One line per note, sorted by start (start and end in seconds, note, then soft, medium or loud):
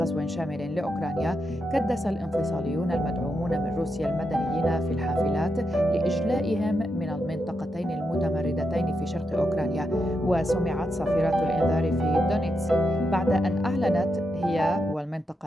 0.00 0.88 G2 medium
0.00 0.57 D3 soft
0.00 1.16 B3 soft
0.00 0.85 D4 soft
0.00 0.25 A4 medium
0.00 1.16 B4 soft
0.00 1.20 D5 medium
0.59 1.17 D3 soft
0.86 1.18 G2 soft
0.86 1.03 G5 medium
1.01 1.18 F#5 medium
1.16 2.89 E2 soft
1.16 2.01 G4 soft
1.16 1.74 B4 soft
1.16 1.63 E5 medium
1.49 2.61 B2 soft
1.61 1.77 F#5 medium
1.75 2.90 G3 soft
1.75 2.32 B4 soft
1.75 2.36 G5 medium
2.33 3.46 E3 soft
2.33 3.17 G4 soft
2.33 2.91 B4 medium
2.33 2.93 E5 medium
2.66 3.75 B3 soft
2.91 4.59 B1 soft
2.91 3.48 B4 soft
2.91 3.48 F#5 medium
3.20 4.30 B2 soft
3.49 4.59 G3 soft
3.49 4.31 B4 medium
3.49 4.08 F#5 medium
4.04 4.61 E3 soft
4.04 4.34 E5 medium
4.34 4.62 B3 soft
4.34 4.49 G5 medium
4.47 4.62 F#5 medium
4.62 6.29 E2 medium
4.62 5.16 G4 medium
4.62 5.16 B4 medium
4.62 5.06 E5 medium
4.90 6.00 B2 soft
5.01 5.17 F#5 medium
5.15 6.29 G3 medium
5.15 6.00 G4 medium
5.15 5.99 B4 medium
5.15 5.75 E5 medium
5.73 6.31 E3 medium
5.73 6.01 D5 medium
6.02 6.33 B3 medium
6.02 6.32 C5 medium
6.32 8.10 G2 medium
6.32 7.16 D4 soft
6.32 7.08 B4 medium
6.63 7.79 D3 soft
6.92 7.81 B3 soft
7.09 7.20 C5 soft
7.21 7.30 B4 soft
7.31 7.41 A4 soft
7.40 7.50 B4 soft
7.51 8.11 G3 soft
7.83 8.12 B3 soft
7.83 7.97 F#5 medium
8.00 8.15 E5 soft
8.13 9.87 E2 medium
8.13 8.99 F#4 medium
8.13 8.99 G4 soft
8.13 8.56 D5 medium
8.44 9.58 B2 soft
8.59 8.74 E5 medium
8.74 9.87 G3 soft
8.74 9.58 B4 soft
8.74 9.35 F#5 medium
9.32 10.46 E3 soft
9.32 9.89 F#4 medium
9.32 10.16 G4 medium
9.32 9.93 D5 medium
9.62 10.74 B3 medium
9.91 11.58 B1 medium
9.91 10.48 F#4 medium
9.91 10.45 A4 medium
10.22 11.31 B2 soft
10.49 11.58 G3 soft
10.49 11.30 F#4 medium
10.49 11.30 G4 medium
10.49 11.07 B4 medium
11.06 11.60 E3 soft
11.06 11.34 D5 medium
11.32 11.61 B3 medium
11.32 11.47 G5 medium
11.46 11.61 F#5 medium
11.60 13.24 E2 medium
11.60 12.40 G4 medium
11.60 12.14 B4 medium
11.60 12.03 E5 medium
11.91 12.97 B2 medium
12.00 12.15 F#5 medium
12.14 13.25 G3 medium
12.14 12.69 B4 medium
12.14 12.95 C5 medium
12.14 12.72 G5 medium
12.69 13.26 E3 medium
12.69 13.23 G4 medium
12.69 13.23 B4 medium
12.69 13.28 E5 loud
13.00 13.27 B3 medium
13.27 14.74 G2 medium
13.27 14.10 D4 medium
13.27 13.81 B4 medium
13.56 14.44 D3 soft
13.83 14.95 B3 soft
13.83 14.70 A4 medium
13.83 14.70 B4 medium
13.83 14.40 D5 medium
14.43 14.95 D3 soft
14.43 14.59 G5 medium
14.59 14.95 D5 medium
14.59 14.95 A5 medium
14.75 14.95 G2 soft